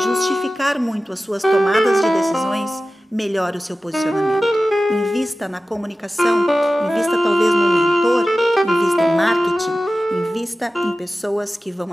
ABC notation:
X:1
M:4/4
L:1/8
Q:"Swing" 1/4=202
K:F
V:1 name="Tenor saxophone"
_G3 z4 z | z G2 A G E2 C- | C3 z4 z | z2 _E G2 B A _A- |
_A3 z4 z | z F2 D3 E F- | F6- F A | B G F2 E2 F2 |
_G2 A4 z2 | F z6 z |]